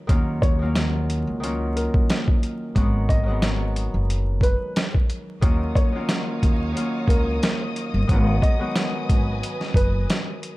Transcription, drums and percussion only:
0.09 kick loud
0.09 closed hi-hat medium
0.42 kick loud
0.42 closed hi-hat medium
0.75 snare loud
0.75 closed hi-hat medium
1.10 closed hi-hat medium
1.43 closed hi-hat medium
1.77 closed hi-hat medium
1.94 kick loud
2.10 snare loud
2.10 closed hi-hat medium
2.28 kick medium
2.43 closed hi-hat medium
2.76 kick loud
2.76 closed hi-hat medium
3.09 kick loud
3.09 closed hi-hat medium
3.42 snare loud
3.42 closed hi-hat medium
3.76 closed hi-hat medium
4.10 closed hi-hat medium
4.41 kick medium
4.41 closed hi-hat medium
4.76 snare loud
4.76 closed hi-hat medium
4.94 kick medium
5.10 closed hi-hat medium
5.42 kick loud
5.42 closed hi-hat medium
5.76 kick loud
5.76 closed hi-hat medium
6.09 snare loud
6.09 closed hi-hat medium
6.43 kick medium
6.43 closed hi-hat medium
6.77 closed hi-hat medium
7.08 kick medium
7.08 closed hi-hat medium
7.43 snare loud
7.43 closed hi-hat medium
7.76 closed hi-hat medium
8.09 kick loud
8.09 closed hi-hat medium
8.42 kick loud
8.42 closed hi-hat medium
8.75 snare loud
8.75 closed hi-hat medium
9.09 kick medium
9.09 closed hi-hat medium
9.43 closed hi-hat medium
9.61 snare soft
9.74 kick medium
9.74 closed hi-hat medium
10.10 snare loud
10.10 closed hi-hat medium
10.43 closed hi-hat medium

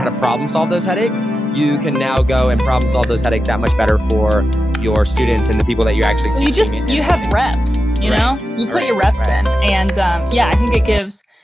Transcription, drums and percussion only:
2.17 kick loud
2.17 closed hi-hat medium
2.38 closed hi-hat medium
2.60 closed hi-hat medium
2.81 closed hi-hat medium
3.03 finger snap loud
3.03 closed hi-hat medium
3.24 closed hi-hat medium
3.45 closed hi-hat medium
3.67 kick medium
3.67 closed hi-hat soft
3.74 closed hi-hat medium
3.81 closed hi-hat medium
3.88 kick loud
3.88 closed hi-hat medium
4.10 closed hi-hat medium
4.31 closed hi-hat medium
4.53 closed hi-hat medium
4.74 finger snap loud
4.74 closed hi-hat medium
4.96 kick medium
4.96 closed hi-hat medium
5.17 closed hi-hat medium
5.38 closed hi-hat soft
5.46 closed hi-hat medium
5.53 closed hi-hat medium
5.60 kick loud
5.60 closed hi-hat medium
5.81 closed hi-hat medium
6.03 closed hi-hat medium
6.24 closed hi-hat medium
6.46 finger snap loud
6.46 closed hi-hat medium
6.67 closed hi-hat medium
6.88 closed hi-hat medium
7.10 kick medium
7.10 closed hi-hat soft
7.17 closed hi-hat medium
7.24 closed hi-hat medium
7.31 kick loud
7.31 closed hi-hat medium
7.53 closed hi-hat medium
7.74 closed hi-hat medium
7.96 closed hi-hat medium
8.17 kick loud
8.17 snare medium
9.03 kick loud
9.03 closed hi-hat medium
9.24 closed hi-hat medium
9.46 closed hi-hat medium
9.67 cross-stick medium
9.67 closed hi-hat medium
9.89 finger snap loud
9.89 closed hi-hat medium
10.10 closed hi-hat medium
10.31 closed hi-hat medium
10.53 kick medium
10.53 closed hi-hat soft
10.60 closed hi-hat medium
10.67 closed hi-hat medium
10.74 kick loud
10.74 closed hi-hat medium

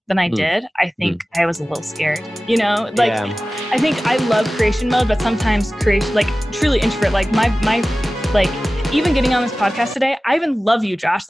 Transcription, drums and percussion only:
1.35 closed hi-hat medium
1.55 closed hi-hat soft
1.75 closed hi-hat medium
1.96 closed hi-hat soft
2.16 closed hi-hat medium
2.36 closed hi-hat soft
2.56 closed hi-hat medium
2.77 closed hi-hat soft
2.97 closed hi-hat medium
3.17 closed hi-hat soft
3.38 closed hi-hat medium
3.58 closed hi-hat soft
3.78 snare medium
3.78 closed hi-hat medium
3.92 snare medium
3.98 closed hi-hat soft
4.05 snare medium
4.19 snare medium
4.19 closed hi-hat medium
4.32 snare medium
4.39 closed hi-hat medium
4.46 snare medium
4.59 kick medium
4.59 snare soft
4.59 closed hi-hat medium
4.79 closed hi-hat medium
4.90 snare soft
5.00 kick medium
5.00 closed hi-hat medium
5.20 snare soft
5.20 closed hi-hat medium
5.40 kick medium
5.40 snare soft
5.40 closed hi-hat medium
5.61 closed hi-hat medium
5.81 kick medium
5.81 closed hi-hat medium
6.01 snare medium
6.01 closed hi-hat medium
6.21 kick loud
6.21 snare medium
6.21 closed hi-hat medium
6.42 closed hi-hat medium
6.62 kick loud
6.62 closed hi-hat medium
6.82 snare medium
6.82 closed hi-hat medium
7.02 kick medium
7.02 snare medium
7.02 closed hi-hat medium
7.23 closed hi-hat medium
7.34 snare medium
7.43 kick loud
7.43 closed hi-hat medium
7.63 snare medium
7.63 closed hi-hat medium
7.83 kick loud
7.83 snare medium
7.83 closed hi-hat medium
8.04 snare medium
8.04 closed hi-hat medium
8.24 kick loud
8.24 snare medium
8.24 closed hi-hat medium
8.44 snare medium
8.44 closed hi-hat medium
8.65 kick loud
8.65 snare medium
8.65 closed hi-hat medium
8.85 snare medium
8.85 closed hi-hat medium
9.05 kick loud
9.05 snare medium
9.05 closed hi-hat medium
9.25 snare medium
9.25 closed hi-hat medium

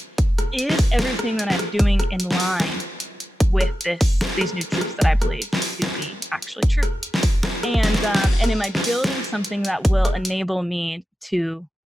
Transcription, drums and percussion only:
0.18 kick loud
0.18 closed hi-hat medium
0.38 cross-stick medium
0.38 closed hi-hat medium
0.59 closed hi-hat medium
0.69 snare soft
0.79 kick loud
0.79 open hi-hat medium
0.99 cross-stick medium
0.99 snare loud
0.99 closed hi-hat medium
1.19 cross-stick medium
1.19 closed hi-hat medium
1.39 closed hi-hat medium
1.50 snare soft
1.59 cross-stick medium
1.59 closed hi-hat medium
1.79 kick loud
1.79 closed hi-hat medium
1.99 cross-stick medium
1.99 closed hi-hat medium
2.20 closed hi-hat medium
2.31 snare soft
2.40 open hi-hat medium
2.60 snare loud
2.60 closed hi-hat medium
2.80 closed hi-hat soft
3.00 closed hi-hat medium
3.20 closed hi-hat soft
3.40 kick loud
3.40 closed hi-hat medium
3.61 cross-stick medium
3.61 closed hi-hat medium
3.81 closed hi-hat medium
4.01 kick loud
4.01 open hi-hat medium
4.21 cross-stick medium
4.21 snare loud
4.21 closed hi-hat medium
4.41 cross-stick medium
4.41 closed hi-hat soft
4.61 closed hi-hat medium
4.72 snare soft
4.81 cross-stick medium
4.81 closed hi-hat soft
5.01 kick loud
5.01 closed hi-hat medium
5.22 cross-stick medium
5.22 closed hi-hat medium
5.42 closed hi-hat medium
5.53 snare soft
5.62 open hi-hat loud
5.82 snare loud
5.82 closed hi-hat medium
6.02 closed hi-hat soft
6.22 closed hi-hat medium
6.42 closed hi-hat medium
6.63 kick loud
6.63 closed hi-hat medium
6.83 cross-stick medium
6.83 closed hi-hat medium
7.03 closed hi-hat medium
7.14 snare soft
7.23 kick loud
7.23 open hi-hat loud
7.43 cross-stick medium
7.43 snare loud
7.43 closed hi-hat medium
7.63 cross-stick medium
7.63 closed hi-hat soft
7.74 kick medium
7.83 snare medium
7.83 closed hi-hat medium
7.94 snare medium
7.94 closed hi-hat soft
8.04 closed hi-hat medium
8.15 snare medium
8.24 kick loud
8.24 closed hi-hat medium
8.24 crash medium
8.44 cross-stick medium
8.44 closed hi-hat medium
8.64 closed hi-hat medium
8.75 snare soft
8.84 open hi-hat loud
9.04 snare loud
9.04 closed hi-hat medium
9.24 closed hi-hat medium
9.44 closed hi-hat medium
9.65 closed hi-hat medium
9.85 kick loud
9.85 closed hi-hat medium
10.05 cross-stick soft
10.05 closed hi-hat medium
10.25 closed hi-hat medium

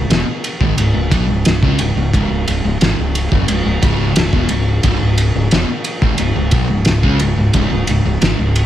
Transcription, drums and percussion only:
0.10 snare loud
0.10 ride medium
0.44 ride medium
0.61 kick loud
0.78 ride medium
1.12 kick loud
1.12 ride medium
1.45 snare loud
1.45 ride medium
1.63 kick loud
1.79 ride medium
2.14 kick loud
2.14 ride medium
2.48 ride medium
2.81 snare loud
2.81 ride medium
3.15 ride medium
3.32 kick loud
3.48 ride loud
3.83 kick loud
3.83 ride medium
4.16 snare loud
4.16 ride loud
4.33 kick loud
4.49 ride medium
4.83 kick loud
4.83 ride loud
5.18 ride medium
5.51 snare loud
5.51 ride medium
5.84 ride medium
6.02 kick loud
6.18 ride loud
6.51 kick loud
6.51 ride medium
6.85 snare loud
6.85 ride medium
7.03 kick loud
7.19 ride medium
7.53 kick loud
7.53 ride medium
7.87 ride medium
8.22 snare loud
8.22 ride medium
8.56 ride medium

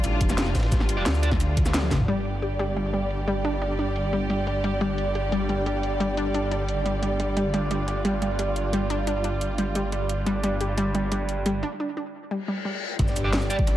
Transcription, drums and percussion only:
0.04 closed hi-hat medium
0.04 ride medium
0.04 shaker medium
0.20 kick loud
0.20 closed hi-hat loud
0.20 ride medium
0.29 snare medium
0.29 snare soft
0.29 shaker medium
0.38 snare loud
0.38 closed hi-hat medium
0.38 ride medium
0.38 shaker medium
0.46 snare soft
0.55 kick medium
0.55 snare medium
0.55 open hi-hat medium
0.55 ride medium
0.55 shaker soft
0.59 snare medium
0.59 ride medium
0.63 snare loud
0.63 ride medium
0.72 kick loud
0.72 snare loud
0.72 closed hi-hat medium
0.72 ride medium
0.72 shaker medium
0.80 snare soft
0.89 closed hi-hat loud
0.89 ride medium
0.89 shaker soft
1.06 snare loud
1.06 closed hi-hat medium
1.06 ride loud
1.06 shaker medium
1.14 shaker soft
1.23 closed hi-hat loud
1.23 ride medium
1.23 shaker soft
1.32 kick loud
1.32 snare medium
1.40 closed hi-hat medium
1.40 ride medium
1.40 shaker soft
1.57 kick loud
1.57 closed hi-hat loud
1.57 ride medium
1.65 snare medium
1.65 snare soft
1.65 shaker medium
1.74 snare loud
1.74 closed hi-hat medium
1.74 ride medium
1.74 shaker medium
1.83 high tom medium
1.91 kick medium
1.91 snare soft
1.91 snare loud
1.91 snare soft
1.91 open hi-hat medium
1.91 mid tom medium
1.91 ride medium
1.91 shaker soft
2.00 mid tom medium
2.08 closed hi-hat medium
2.25 closed hi-hat medium
2.42 closed hi-hat medium
2.59 closed hi-hat medium
2.76 closed hi-hat medium
2.94 closed hi-hat medium
3.11 closed hi-hat medium
3.28 closed hi-hat medium
3.45 closed hi-hat medium
3.62 closed hi-hat medium
3.79 closed hi-hat medium
3.96 closed hi-hat medium
4.13 closed hi-hat medium
4.30 closed hi-hat medium
4.47 closed hi-hat medium
4.64 closed hi-hat medium
4.81 closed hi-hat medium
4.98 closed hi-hat medium
5.15 closed hi-hat medium
5.32 closed hi-hat medium
5.49 closed hi-hat medium
5.66 closed hi-hat medium
5.83 closed hi-hat medium
6.00 closed hi-hat medium
6.17 closed hi-hat medium
6.34 closed hi-hat medium
6.51 closed hi-hat medium
6.69 closed hi-hat medium
6.86 closed hi-hat medium
7.03 closed hi-hat medium
7.20 closed hi-hat medium
7.37 closed hi-hat medium
7.54 closed hi-hat medium
7.71 closed hi-hat medium
7.88 closed hi-hat medium
8.05 closed hi-hat medium
8.22 closed hi-hat medium
8.39 closed hi-hat medium
8.56 closed hi-hat medium
8.73 closed hi-hat medium
8.90 closed hi-hat medium
9.07 closed hi-hat medium
9.24 closed hi-hat medium
9.41 closed hi-hat medium
9.58 closed hi-hat medium
9.75 closed hi-hat medium
9.92 closed hi-hat medium
10.09 closed hi-hat medium
10.27 closed hi-hat medium
10.44 closed hi-hat medium
10.61 closed hi-hat medium
10.78 closed hi-hat medium
10.95 closed hi-hat medium
11.12 closed hi-hat medium
11.29 closed hi-hat medium
11.46 closed hi-hat medium
12.99 kick loud
12.99 closed hi-hat medium
12.99 ride medium
13.07 snare soft
13.07 shaker soft
13.16 closed hi-hat medium
13.16 ride medium
13.16 shaker medium
13.33 snare loud
13.33 closed hi-hat medium
13.33 ride medium
13.42 shaker soft
13.50 closed hi-hat loud
13.50 ride medium
13.50 shaker medium
13.59 kick loud
13.67 closed hi-hat medium
13.67 ride medium

